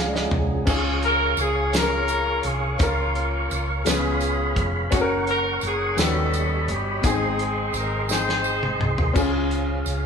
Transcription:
Already playing: C#2 F3 G#3 C#4 F4 G#4 C#5 F5 F#5 G#5 A#5
0.07 D5
0.14 D#5, snare
0.31 C2, floor tom
0.65 C#2 C#3 C#4 D#4 G#4 C#5 F5 C#6, kick, crash, tambourine
0.74 F4
1.03 A#4, closed hi-hat
1.37 C#2 G#4, closed hi-hat, tambourine
1.73 C#4 F4 G#4 A#4, snare, closed hi-hat, tambourine
1.83 A#4
2.08 closed hi-hat, tambourine
2.43 C2 G#4, closed hi-hat
2.79 C#2 C#3 A#3 C#4 F4 A#4, kick, closed hi-hat, tambourine
2.83 C#4
3.15 closed hi-hat
3.51 C#2 F4, closed hi-hat, tambourine
3.85 C#2 C#3 G#3 B3 C#4 F4 G#4 B4 C#5 B5, snare, closed hi-hat, tambourine
4.21 closed hi-hat, tambourine
4.56 F1, kick, closed hi-hat
4.91 F#1 C#4 F#4 G#4 A#4 F#5 C#6, kick, closed hi-hat, tambourine
5.01 A#4
5.27 A#4, closed hi-hat
5.61 F#1, closed hi-hat, tambourine
5.66 G#4
5.96 D#2 D#3 F#3 G3 C#4 D#4 F#4 A4 B4 D#5 B5, snare, closed hi-hat, tambourine
6.03 G3
6.34 closed hi-hat, tambourine
6.68 G1 G4, closed hi-hat
7.02 G#1 G#2 B3 D#4 G#4 C5, kick, closed hi-hat, tambourine
7.06 C4 G#4 C6
7.39 G#4, closed hi-hat
7.73 G#1 A#4, closed hi-hat, tambourine
8.09 C4 D#4 G#4 C5, snare, tambourine
8.29 snare
8.44 tambourine
8.63 mid tom
8.80 C2, mid tom
8.98 floor tom
9.13 C#2 C#3 C#4 F4 G#4 F5, kick, tambourine, crash
9.51 closed hi-hat
9.86 C#2, closed hi-hat, tambourine

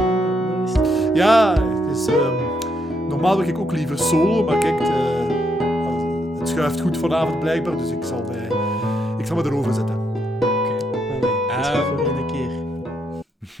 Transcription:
Already playing: B2 F#3 F#4
0.75 F#2 D#4, kick
1.56 F#3, kick
2.08 D#4 B4
2.38 E2 E3 D4 E4
2.90 E4
3.19 E2
3.99 E2 B4
4.51 G#4
4.79 E2 G#4
5.30 G4
5.60 E2 G#4
6.41 E2
6.92 E4
7.21 E2 G#4
7.72 E4
8.02 F#2
8.50 G#2 B4
8.82 A2
9.35 G4
9.63 A2
10.15 G4
10.42 A2 B4
10.94 A4
11.23 G2 B4
11.74 F#2 C#5
11.98 A#4
12.05 E2 B4
12.85 E2

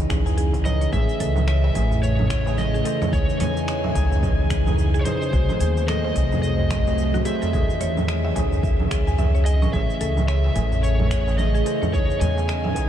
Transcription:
Already playing: C#3 E3 C#4 D#4 G#4 D#5
0.10 C#2 G#4, finger snap, kick, darbuka tek, low conga, cabasa
0.25 E3 C#4 D#4 G#4 G#5, open hi-hat, darbuka dum, cabasa
0.37 G#4, open hi-hat, cabasa
0.53 kick, open hi-hat, darbuka tek, cabasa
0.64 E3 C#4 D#4 G#4 C#5 D#5, darbuka ka, darbuka tek, low conga, cabasa
0.81 C#5, open hi-hat, cabasa
0.90 A1 C#3 E3 A3 C#4 G#4 E5, kick, low conga, cabasa
0.94 G#4
1.09 cabasa
1.20 C#2 A4, open hi-hat, cabasa
1.36 darbuka ka, low conga, cabasa
1.48 C#5 E5, finger snap, cabasa
1.64 E5, darbuka ka
1.73 A1 E3 A3 C#4 G#4 G#5, kick, open hi-hat, low conga, cabasa
1.91 darbuka ka, darbuka dum, cabasa
2.03 C#5, cabasa
2.19 low conga, darbuka dum
2.30 finger snap, kick, open hi-hat, darbuka ka, cabasa
2.45 E3 A3 C#4 G#4, darbuka tek, cabasa
2.58 D#5, low conga, cabasa
2.74 G#4, cabasa
2.84 E3 A3 C#4 A4 C5, open hi-hat, darbuka ka, cabasa
3.02 C#5, darbuka tek, darbuka dum, low conga, cabasa
3.10 C#2 C#3 E3 C#4 D#4 G#4 C#5, kick, cabasa
3.15 G#4
3.29 cabasa
3.40 E2 C#5 G#5, open hi-hat, low conga, cabasa
3.57 darbuka ka, cabasa
3.68 D#5, finger snap, cabasa
3.84 E5, darbuka ka, low conga
3.93 C#2 E3 C#4 D#4 G#4 G#5, kick, open hi-hat, darbuka tek, cabasa
4.11 darbuka ka, darbuka dum, cabasa
4.23 kick, low conga, cabasa
4.39 darbuka ka
4.50 finger snap, kick, open hi-hat, darbuka tek, cabasa
4.65 E3 C#4 D#4 G#4, low conga, darbuka dum, cabasa
4.78 cabasa
4.94 G#4, darbuka tek, cabasa
5.01 E3 C#5
5.05 C#4 D#4 G#4 C5 C#5, open hi-hat, darbuka ka, low conga, cabasa
5.22 D#5, cabasa
5.30 C2 C3 F#3 A3 C4 F#4 G#4, kick, cabasa
5.49 low conga, cabasa
5.60 D#2 G#4, open hi-hat, cabasa
5.77 darbuka ka, cabasa
5.88 A4 D#5, finger snap, low conga, cabasa
6.04 C5, darbuka ka
6.13 C2 F#3 A3 C4 G#4 D#5, kick, open hi-hat, cabasa
6.32 darbuka ka, low conga, darbuka dum, cabasa
6.42 D#5, cabasa
6.60 darbuka dum
6.71 finger snap, kick, open hi-hat, darbuka ka, low conga, cabasa
6.86 F#3 A3 C4 G#4, darbuka tek, cabasa
6.98 cabasa
7.14 F#4, low conga, cabasa
7.25 F#3 A3 C4 G#4 C5 E5, open hi-hat, darbuka ka, cabasa
7.42 A4, darbuka tek, darbuka dum, cabasa
7.51 C#2 C#3 D#3 E3 C#4 G#4, kick, low conga, cabasa
7.70 cabasa
7.80 E2 C#5, open hi-hat, cabasa
7.97 darbuka ka, low conga, cabasa
8.08 D#5, finger snap, cabasa
8.25 E5, darbuka ka
8.34 C#2 D#3 E3 C#4 G#4 G#5, kick, open hi-hat, darbuka tek, low conga, cabasa
8.52 darbuka ka, darbuka dum, cabasa
8.63 kick, cabasa
8.80 darbuka ka, low conga
8.91 C#2 G#4, finger snap, kick, open hi-hat, darbuka tek, cabasa
9.07 G#5, darbuka dum, cabasa
9.18 E5, low conga, cabasa
9.35 C#5, darbuka tek, cabasa
9.45 D#5 G#5, open hi-hat, darbuka ka, cabasa
9.62 C#6, low conga, cabasa
9.71 A1 C#3 E3 A3 C#4 G#4 E5, kick, low conga, cabasa
9.75 G#4
9.90 cabasa
10.01 C#2 A4, open hi-hat, cabasa
10.17 darbuka ka, low conga, cabasa
10.28 C#5 E5, finger snap, cabasa
10.44 E5, darbuka ka
10.54 A1 E3 A3 C#4 G#5, kick, open hi-hat, low conga, cabasa
10.58 G#4
10.72 darbuka ka, darbuka dum, cabasa
10.83 C#5, cabasa
10.99 darbuka dum, low conga
11.11 finger snap, kick, open hi-hat, darbuka ka, cabasa
11.26 E3 A3 C#4 G#4, darbuka tek, cabasa
11.38 D#5, low conga, cabasa
11.54 G#4, cabasa
11.64 E3 A3 C#4 A4 C5, open hi-hat, darbuka ka, cabasa
11.82 C#5, darbuka tek, darbuka dum, low conga, cabasa
11.91 C#2 E3 C#4 D#4 G#4 C#5, kick, cabasa
11.95 G#4
12.10 cabasa
12.20 E2 C#5 G#5, open hi-hat, low conga, cabasa
12.37 darbuka ka, cabasa
12.48 D#5, finger snap, cabasa
12.64 E5, darbuka ka, low conga
12.74 C#2 E3 C#4 D#4 G#5, kick, open hi-hat, darbuka tek, cabasa
12.78 G#4

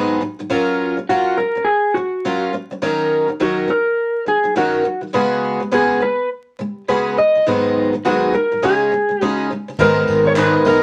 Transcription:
Already playing: G#2 D#3 F#3 B3 D#4 G#4
0.21 G#2 D#3 F#3
0.39 G#2 D#3 F#3
0.50 F#3 C#4 F4 A#4
0.97 F#3 C#4
1.09 F#3 C#4 F4 F#4 A#4
1.38 F#3 C#4 A#4
1.55 F#3 C#4
1.65 G#4
1.94 F#3 C#4 F#4
2.25 F#3 C#4 F4 A#4
2.53 F#3 C#4
2.71 F#3 C#4
2.82 D#3 F#3 C#4 D#4 A#4
3.28 D#3 F#3
3.40 D#3 F#3 C#4 D#4 F#4 A#4
3.68 D#3 F#3 A#4
4.26 D#3 F#3 G#4
4.44 D#3 F#3
4.56 D#3 F#3 C#4 D#4 F#4 A#4
4.84 D#3 F#3
5.01 D#3 F#3
5.13 C#3 G#3 B3 F#4 G#4
5.60 C#3 G#3
5.71 C#3 G#3 B3 F#4 G#4
6.00 C#3 G#3 B4
6.59 C#3 G#3
6.88 C#3 G#3 B3 F#4 G#4 B4
7.17 C#3 G#3 D#5
7.35 C#3 G#3
7.46 G#2 D#3 F#3 B3 D#4 G#4
7.93 G#2 D#3 F#3
8.05 G#2 D#3 F#3 B3 D#4 F#4 G#4
8.34 G#2 D#3 F#3 A#4
8.52 G#2 D#3 F#3
8.62 C#3 G#3 C#4 D#4 G#4
8.92 C#3 G#3
9.09 C#3 G#3
9.21 C#3 G#3 C#4 D#4 F#4 G#4
9.50 C#3 G#3
9.68 C#3 G#3
9.79 G#1 G#2 D#3 G#3 B3 D#4 A#4, kick, crash
10.08 G#1, tambourine
10.27 C#5
10.36 G#2 D#3 G#3 B3 D#4 A#4 B4, clap
10.65 B1 G#3 B3 D#4 A#4 D#5, tambourine

